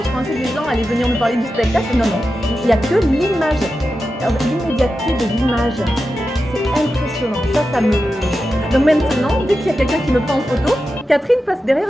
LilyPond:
<<
  \new Staff \with { instrumentName = "Clean electric guitar" } { \time 4/4 \key d \minor \tempo 4 = 153 c''8 g'16 a'16 c''16 d''16 a'16 e''16 c''8 e''16 d''16 c''16 a'16 c''16 d''16 | e''16 c''16 a'16 c''16 a'16 d''16 c''16 a'16 d''8 c''16 a'16 c''8 a'16 c''16 | e''16 c''16 a'16 c''16 a'16 d''16 c''16 a'16 d''8 c''16 a'16 c''8 a'16 c''16 | d''16 c''16 a'16 c''16 a'16 d''16 c''16 bes'16 d''8 c''16 bes'16 c''8 a'16 c''16 |
d''16 b'16 g'16 b'16 a'16 d''16 c''16 a'16 d''8 b'16 g'16 b'8 g'16 b'16 | e''16 c''16 a'16 c''16 a'16 d''16 c''16 a'16 d''8 c''16 a'16 c''8 a'16 c''16 | e''16 c''16 a'16 c''16 a'16 d''16 c''16 a'16 d''8 c''16 a'16 c''8 a'16 c''16 | }
  \new Staff \with { instrumentName = "Clean electric guitar" } { \time 4/4 \key d \minor << { c'4. f'8 c'4 f'8 g16 a16 | r8 g4 c'4 c'8 g8 r8 | c'4 f'4 f'8 c'8 f'8 r8 | r8 bes4 g'4 e'16 g'16 bes8 e'16 g'16 |
r8 a4 b4 b8 a8 b8 | r8 g4 c'4 c'8 g8 r8 | c'4 f'4 f'8 c'8 f'8 r8 | } \\ { d,4 d4. a,4. | a,4 e4 e,4. d,8~ | d,8 d4 a,2 d,8 | c4 f4 g,2 |
b,4 d4 b,2 | a,4 e4 e,4. d,8~ | d,8 d4 a,2 d,8 | } >> }
  \new Staff \with { instrumentName = "Fingered electric bass" } { \clef bass \time 4/4 \key d \minor d,8 r16 f,8 r16 d,16 r16 a,,8 r16 d16 r4 | a,8 r16 a,16 r16 a,8 a,8 r16 g8 a,8 d,16 r16 | d,8 r16 d,16 r16 d8 d,8 r16 c8 d8 c,16 r16 | c,8 r16 c,16 r16 c8 c,8 r16 a,8 c8 c,16 r16 |
b,,8 r16 b,,16 r16 b,8 b,,8 r16 e,8 b,8 b,,16 r16 | a,,8 r16 a,,16 r16 a,8 a,,8 r16 g,8 a,8 d,16 r16 | d,8 r16 d,16 r16 d8 d,8 r16 c8 d8 c,16 r16 | }
  \new DrumStaff \with { instrumentName = "Drums" } \drummode { \time 4/4 <bd cymr>8 cymr8 <cymr sn>8 cymr16 bd16 cymr16 sn16 <bd cymr>8 r4 | <cymc bd>8 hh16 bd16 <hh sn>8 <hh bd>8 <hh bd>8 hh16 bd16 <hh sn>8 <hh bd>8 | hh16 sn16 hh16 <bd sn>16 <hh sn>8 <hh bd>8 hh8 <hh sn>16 bd16 <hh sn>8 hh8 | <hh bd>8 hh16 bd16 <hh sn>8 <hh bd>8 <hh bd>8 hh16 bd16 <hh sn>8 hh16 sn16 |
<hh bd>8 hh16 <bd sn>16 <hh sn>8 <hh bd>8 hh8 hh16 bd16 <hh sn>8 hh8 | <hh bd>8 hh16 bd16 <hh sn>8 <hh bd>8 <hh bd>8 <hh sn>16 bd16 <hh sn>8 <hh bd>8 | hh16 sn16 hh16 bd16 <hh sn>8 <hh bd>8 hh16 sn16 <hh sn>16 bd16 <hh sn>8 hh8 | }
>>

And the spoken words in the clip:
Je pensais que les gens allaient venir me parler du spectacle. Non, non, il n'y a que l'image, l'immédiateté de l'image. C'est impressionnant. Ça, ça me. Donc maintenant, dès qu'il y a quelqu'un qui me prend en photo, Catherine passe derrière,